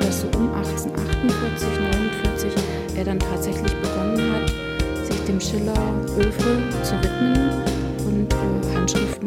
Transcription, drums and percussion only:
0.01 snare, closed hi-hat
0.33 kick, closed hi-hat
0.65 closed hi-hat
0.97 closed hi-hat
1.13 kick
1.29 snare, closed hi-hat
1.61 closed hi-hat
1.92 kick, closed hi-hat
2.25 kick, closed hi-hat
2.57 snare, closed hi-hat
2.89 closed hi-hat
3.20 kick, closed hi-hat
3.37 closed hi-hat
3.52 closed hi-hat
3.68 kick
3.84 snare, closed hi-hat
4.16 closed hi-hat
4.47 kick, closed hi-hat
4.79 kick, closed hi-hat
4.96 closed hi-hat
5.11 snare, closed hi-hat
5.43 open hi-hat
5.75 kick, closed hi-hat
6.07 closed hi-hat
6.23 kick
6.39 snare, closed hi-hat
6.71 closed hi-hat
7.03 kick, closed hi-hat
7.35 kick, closed hi-hat
7.51 closed hi-hat
7.66 snare, closed hi-hat
7.99 closed hi-hat
8.30 kick, closed hi-hat
8.63 closed hi-hat
8.95 snare, closed hi-hat

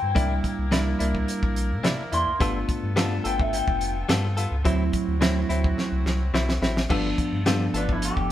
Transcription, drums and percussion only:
0.16 kick, closed hi-hat
0.44 kick, closed hi-hat
0.72 snare, closed hi-hat
1.00 closed hi-hat
1.15 kick
1.28 closed hi-hat
1.43 kick
1.56 closed hi-hat
1.84 snare, closed hi-hat
2.13 closed hi-hat
2.41 kick, closed hi-hat
2.69 kick, closed hi-hat
2.97 snare, closed hi-hat
3.25 closed hi-hat
3.40 kick
3.53 closed hi-hat
3.68 kick
3.81 closed hi-hat
4.09 snare, closed hi-hat
4.37 closed hi-hat
4.65 kick, closed hi-hat
4.93 kick, closed hi-hat
5.22 snare, closed hi-hat
5.50 closed hi-hat
5.64 kick
5.78 snare
6.06 snare
6.34 snare
6.49 snare
6.63 snare
6.77 snare
6.90 kick, crash
7.18 kick, closed hi-hat
7.46 snare, closed hi-hat
7.74 closed hi-hat
7.89 kick
8.02 closed hi-hat
8.17 kick

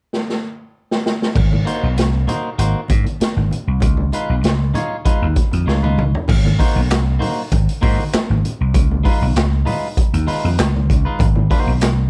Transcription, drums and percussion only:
0.13 snare
0.30 snare
0.91 snare
1.06 snare
1.22 snare
1.35 kick, crash, muted conga, low conga
1.52 high conga
1.66 closed hi-hat, muted conga
1.97 snare, closed hi-hat, muted conga
2.28 closed hi-hat, high conga, low conga
2.59 closed hi-hat, muted conga
2.88 kick, closed hi-hat, muted conga, high conga
3.04 closed hi-hat, high conga
3.20 snare, closed hi-hat, muted conga
3.37 high conga
3.51 closed hi-hat, muted conga, low conga
3.80 kick, closed hi-hat, muted conga, low conga
3.97 high conga
4.12 closed hi-hat, muted conga
4.43 snare, closed hi-hat, muted conga
4.74 closed hi-hat, muted conga, high conga, low conga
5.05 kick, closed hi-hat
5.36 kick, closed hi-hat, muted conga, high conga
5.51 closed hi-hat, high conga
5.68 snare
5.84 high tom, high conga
5.98 mid tom, muted conga, low conga
6.15 floor tom
6.28 kick, crash, muted conga, low conga
6.45 high conga
6.59 kick, open hi-hat, muted conga
6.76 high conga
6.90 snare, clap, closed hi-hat, muted conga
7.22 open hi-hat, high conga, low conga
7.52 kick, closed hi-hat
7.69 closed hi-hat
7.83 kick, open hi-hat, high conga
7.99 high conga
8.14 snare, clap, closed hi-hat, muted conga
8.31 high conga
8.45 closed hi-hat, muted conga, low conga
8.74 kick, closed hi-hat, muted conga, low conga
8.91 high conga
9.05 kick, open hi-hat, muted conga
9.23 high conga
9.36 snare, clap, closed hi-hat, muted conga
9.67 open hi-hat, high conga, low conga
9.97 kick, closed hi-hat
10.14 closed hi-hat
10.27 open hi-hat, high conga
10.44 high conga
10.59 snare, clap, closed hi-hat
10.76 high conga
10.90 kick, closed hi-hat, muted conga, low conga
11.19 kick, closed hi-hat, muted conga, low conga
11.36 high conga
11.51 kick, open hi-hat
11.67 high conga
11.80 snare, clap, closed hi-hat, muted conga

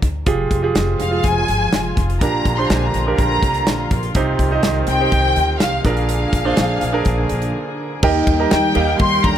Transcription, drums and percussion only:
0.02 kick, closed hi-hat
0.26 kick, closed hi-hat
0.51 kick, closed hi-hat
0.75 snare, closed hi-hat
1.00 closed hi-hat
1.24 kick, closed hi-hat
1.48 closed hi-hat
1.73 snare, closed hi-hat
1.97 kick, closed hi-hat
2.10 closed hi-hat
2.21 kick, closed hi-hat
2.45 kick, closed hi-hat
2.70 snare, closed hi-hat
2.94 closed hi-hat
3.18 kick, closed hi-hat
3.43 kick, closed hi-hat
3.54 closed hi-hat
3.67 snare, closed hi-hat
3.91 kick, closed hi-hat
4.03 closed hi-hat
4.15 kick, closed hi-hat
4.39 kick, closed hi-hat
4.63 snare, closed hi-hat
4.87 closed hi-hat
5.12 kick, closed hi-hat
5.36 closed hi-hat
5.60 snare, closed hi-hat
5.85 kick, snare, closed hi-hat
5.97 closed hi-hat
6.09 closed hi-hat
6.33 kick, closed hi-hat
6.57 snare, closed hi-hat
6.81 closed hi-hat
7.05 kick, closed hi-hat
7.29 closed hi-hat
7.42 closed hi-hat
8.03 kick, crash
8.27 kick, ride
8.51 snare, ride
8.75 ride
8.99 kick, ride
9.24 kick, ride

